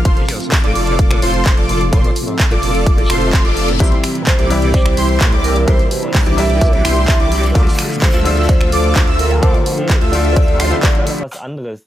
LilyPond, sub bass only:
\new Staff \with { instrumentName = "Sub bass" } { \clef bass \time 4/4 \key f \major \tempo 4 = 128 f,,16 r4 f,,4~ f,,16 f,,8 f,,16 f,,8. | f,,16 r4 f,,4~ f,,16 f,,8 f,,16 f,,8. | c,16 r4 c,4~ c,16 c,8 c,16 c,8. | c,16 r4 c,4~ c,16 c,8 c,16 c,8. |
d,16 r4 d,4~ d,16 d,8 d,16 d,8. | d,16 r4 d,4~ d,16 d,16 r4 r16 | }